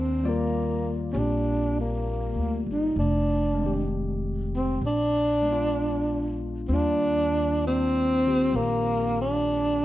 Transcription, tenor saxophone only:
0.00 0.30 C4 medium
0.28 1.01 A#3 medium
1.12 1.20 C#4 soft
1.19 1.79 D4 medium
1.81 2.66 A#3 medium
2.72 2.97 D#4 medium
2.99 3.86 D4 medium
4.56 4.81 C4 medium
4.86 6.38 D4 medium
6.68 6.76 C4 soft
6.75 7.64 D4 medium
7.67 8.57 C4 medium
8.56 9.17 A#3 medium
9.22 9.85 D4 medium

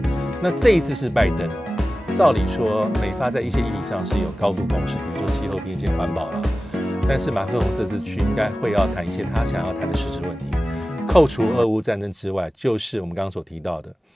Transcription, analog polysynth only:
0.04 0.53 B3 medium
0.04 0.53 E4 medium
0.04 0.53 G#4 medium
0.04 0.54 C#5 loud
1.20 1.70 B3 medium
1.20 1.50 E4 medium
1.20 1.50 G#4 medium
1.20 1.50 C#5 medium
1.50 1.66 B4 medium
1.50 1.65 G#5 medium
1.66 1.78 G#4 medium
1.66 1.78 E5 medium
1.79 1.95 E4 medium
1.79 1.94 C#5 medium
1.95 2.23 D#4 medium
1.95 2.23 B4 medium
2.07 3.02 A#3 medium
2.07 3.02 E4 medium
2.07 3.02 F#4 medium
2.07 3.02 C#5 loud
3.53 4.03 A#3 medium
3.53 4.03 E4 medium
3.53 4.03 F#4 medium
3.53 4.03 G#4 medium
4.70 5.19 B3 medium
4.70 5.19 E4 medium
4.70 5.19 G#4 medium
4.70 4.78 B4 medium
4.77 5.23 C#5 loud
5.86 6.36 B3 medium
5.86 6.36 E4 medium
5.86 6.36 G#4 medium
5.86 6.36 C#5 loud
6.74 7.68 A#3 medium
6.74 7.68 E4 medium
6.74 7.68 F#4 medium
6.74 7.68 C#5 loud
8.19 8.69 A#3 medium
8.19 8.69 E4 medium
8.19 8.69 F#4 medium
8.19 8.27 B4 medium
8.26 8.72 C#5 medium
9.36 9.85 B3 medium
9.36 9.85 E4 medium
9.36 9.85 G#4 medium
9.36 9.86 C#5 medium
10.52 11.02 B3 medium
10.52 11.02 E4 medium
10.52 11.02 G#4 medium
10.52 11.02 E5 medium
11.40 11.64 A#3 loud
11.40 11.64 E4 medium
11.40 11.64 F#4 medium
11.40 11.64 C#5 loud

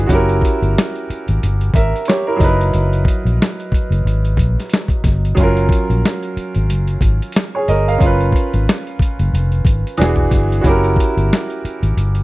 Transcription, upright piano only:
0.00 0.12 E3 medium
0.00 0.12 D4 medium
0.00 0.06 F#4 medium
0.00 0.11 G#4 medium
0.06 2.36 C#4 medium
0.06 1.71 E4 medium
0.06 2.35 F#4 medium
0.12 1.72 G4 medium
0.12 1.73 A#4 medium
1.75 2.06 A#4 medium
1.75 2.06 E5 medium
2.08 2.26 G4 medium
2.08 2.26 C#5 medium
2.27 2.58 E4 medium
2.27 2.40 A#4 medium
2.36 4.98 F#3 medium
2.36 5.00 D#4 medium
2.42 5.01 A#4 medium
2.42 5.02 B4 medium
5.35 7.96 F#3 medium
5.35 7.96 C#4 medium
5.40 7.98 F4 medium
5.40 7.34 A#4 medium
7.55 7.68 G#4 medium
7.55 7.68 C#5 medium
7.69 7.87 A#4 medium
7.69 7.86 D#5 medium
7.88 8.19 A#4 soft
7.88 8.19 F5 medium
7.98 9.93 C#4 medium
8.02 9.95 F4 medium
8.02 9.97 B4 medium
9.98 10.64 E3 medium
9.98 10.65 D4 medium
9.98 10.60 F#4 medium
9.98 10.66 G#4 medium
10.61 12.23 C#4 medium
10.61 12.23 E4 medium
10.61 12.23 F#4 medium
10.67 12.23 G4 medium
10.67 12.23 A#4 medium

